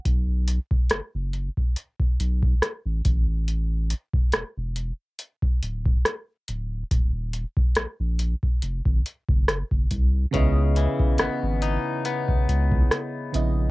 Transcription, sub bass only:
X:1
M:4/4
L:1/16
Q:"Swing 16ths" 1/4=70
K:C#m
V:1 name="Sub bass" clef=bass
B,,,3 F,,, F,,, F,,,2 z2 B,,, B,,,2 z A,,, A,,,2- | A,,,3 E,,, E,,, E,,,2 z2 =D,,, D,,,2 z2 D,,,2 | D,,,3 ^A,,, A,,, A,,,2 z ^E,,, G,,, z F,,,2 F,,, ^B,,,2 | C,,3 G,,, G,,, G,,,2 z2 C,, C,,2 z2 ^A,,,2 |]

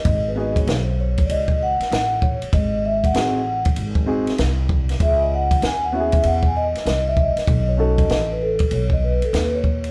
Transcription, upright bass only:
X:1
M:4/4
L:1/16
Q:"Swing 16ths" 1/4=97
K:G#phr
V:1 name="Upright bass" clef=bass
G,,,4 B,,,4 C,,3 z A,,,3 z | G,,,4 A,,,4 G,,,3 z ^B,,,4 | C,,4 D,,4 E,,3 z =C,,3 z | B,,,4 A,,,4 B,,,3 z D,,4 |]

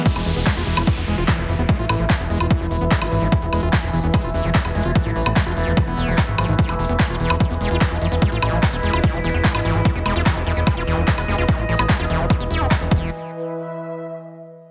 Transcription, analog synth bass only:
X:1
M:4/4
L:1/16
Q:1/4=147
K:E
V:1 name="Analog synth bass" clef=bass
z E,,, E,,, E,,, z E,,, E,,, E,,, z E,,, E,,, E,,, z E,,, =F,,, E,,, | z A,,, A,,, A,,, z E,,, E,,, E,,, z E,,, E,,, E,,, z G,,, G,,, G,,, | z E,,, E,,, E,,, z E,,, E,,, E,,, z E,,, E,,, E,,, z E,,, =F,,, E,,, | z A,,, A,,, A,,, z E,,, E,,, E,,, z E,,, E,,, E,,, z G,,, G,,, G,,, |
z E,,, E,,, E,,, z E,,, E,,, E,,, z E,,, E,,, E,,, z E,,, =F,,, E,,, | z A,,, A,,, A,,, z E,,, E,,, E,,, z E,,, E,,, E,,, z G,,, G,,, G,,, | z E,,, E,,, E,,, z E,,, E,,, E,,, z E,,, E,,, E,,, z E,,, =F,,, E,,, | z A,,, A,,, A,,, z E,,, E,,, E,,, z E,,, E,,, E,,, z E,,, E,,,2 |
z16 |]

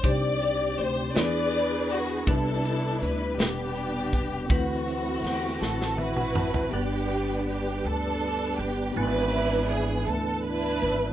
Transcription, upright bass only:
X:1
M:6/8
L:1/8
Q:3/8=54
K:G
V:1 name="Upright bass" clef=bass
C,,2 D,, E,,3 | C,,2 D,, E,,,3 | D,,2 E,, A,,,3 | G,,,3 D,,2 G,,, |
^G,,,3 D,,2 G,,, |]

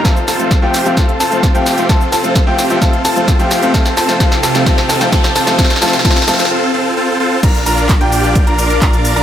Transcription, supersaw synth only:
X:1
M:4/4
L:1/16
Q:1/4=130
K:Bb
V:1 name="Supersaw synth"
[CFA]2 [CFA]3 [CFG]3 [CF]2 [CFA]3 [CFG]3 | [CFA]2 [CFA]3 [CFG]3 [CFA]2 [CFA]3 [CFG]3 | C2 [CFA]2 [CF]2 [CFA]2 [CF]2 [CFA]2 [CFA]2 [CFA]2 | [CA]2 [CFA]2 [CFA]2 [CFA]2 [CFA]2 [CFA]2 [CFA]2 [CFA]2 |
[DF]2 [DFB]3 [DFG]4 [DFB]3 [DF]3 [DFB] |]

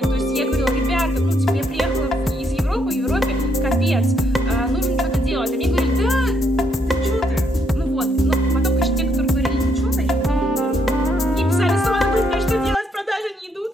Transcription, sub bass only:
X:1
M:4/4
L:1/16
Q:"Swing 16ths" 1/4=94
K:Gphr
V:1 name="Sub bass" clef=bass
G,,, z2 G,,,4 G,,3 G,,,3 G,,,3 | G,,, z2 G,,,4 G,,3 G,,,3 G,,,3 | C,, z2 C,,4 G,,,3 C,,3 C,,3 | C,, z2 C,,4 G,,,3 C,,3 C,,3 |
G,,, z2 G,,,4 G,,3 G,,,3 G,,,3 |]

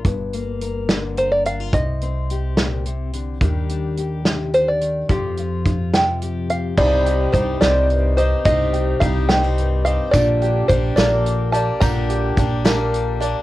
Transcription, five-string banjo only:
X:1
M:6/8
L:1/16
Q:3/8=71
K:Cdor
V:1 name="Five-string banjo"
z8 c d f2 | e6 z6 | z8 c d3 | G6 g4 f2 |
d4 c2 d4 c2 | e4 f2 g4 f2 | d4 c2 d4 a2 | b8- b2 z2 |]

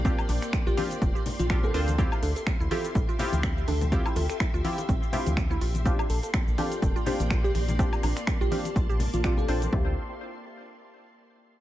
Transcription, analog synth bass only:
X:1
M:4/4
L:1/16
Q:"Swing 16ths" 1/4=124
K:Dm
V:1 name="Analog synth bass" clef=bass
B,,, z B,,, z2 B,,, z2 F,,, z2 B,,,3 D,,2- | D,, z D,, z2 D,, z2 A,,, z2 D,,3 D,,2- | D,, z D,, z2 D,, z2 A,,, z2 D,,3 B,,,2- | B,,, z B,,, z2 B,,, z2 F,,, z2 B,,,3 B,,,2- |
B,,, z B,,, z2 B,,, z2 B,,,3 B,,,3 B,,,2 | D,,2 z12 z2 |]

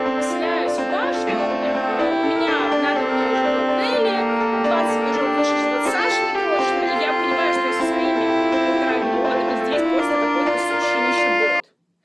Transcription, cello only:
X:1
M:4/4
L:1/8
Q:1/4=124
K:Gdor
V:1 name="Cello"
C2 z3 A,3 | E2 D2 C4 | B,4- B, D3 | A2 G2 F4 |
E4- E A,3 | E D2 F4- F |]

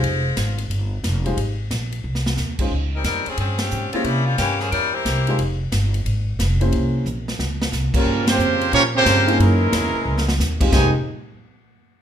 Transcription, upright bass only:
X:1
M:4/4
L:1/8
Q:"Swing" 1/4=180
K:Fm
V:1 name="Upright bass" clef=bass
F,,,2 A,,,2 G,,,2 F,,,2 | A,,,2 B,,,2 C,,2 E,,2 | D,,2 F,, z G,,2 A,, z | C,2 G,,2 =E,,2 C,,2 |
F,,,2 G,,,2 A,,,2 F,,,2 | C,,2 B,,,2 D,,2 C,, z | G,,2 F,,2 B,,2 G,,2 | _G,,2 _F,, z D,,2 E,,2 |
F,,, z6 z |]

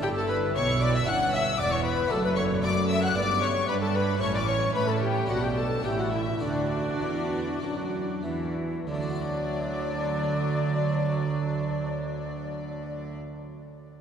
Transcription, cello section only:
X:1
M:4/4
L:1/8
Q:1/4=104
K:D
V:1 name="Cello section" clef=bass
G,,2 B,,2 G,,2 E,,2 | F,,2 F,2 G,,2 G,2 | A,,2 A,2 B,,2 A,,2 | D,2 E,2 F,2 E,2 |
D,8- | D,8 |]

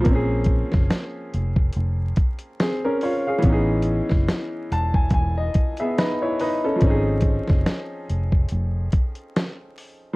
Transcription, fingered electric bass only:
X:1
M:4/4
L:1/16
Q:"Swing 16ths" 1/4=71
K:Db
V:1 name="Fingered electric bass" clef=bass
B,,,3 G,,, z2 F,,,2 F,,,2 z6 | =A,,,3 G,,, z2 =E,,,2 E,,,2 z6 | A,,,3 G,,, z2 F,,,2 F,,,2 z6 |]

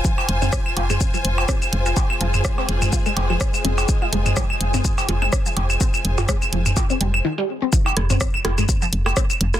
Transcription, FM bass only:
X:1
M:4/4
L:1/8
Q:"Swing 16ths" 1/4=125
K:Fm
V:1 name="FM bass" clef=bass
z F,,, z F,,, z F,,, z F,,, | z F,,, z F,,, z F,,, z F,,, | z F,,, z F,,, z F,,, z F,,, | z F,,, z F,,, z F,,, z2 |
z F,,, z F,,, z F,,, z F,,, |]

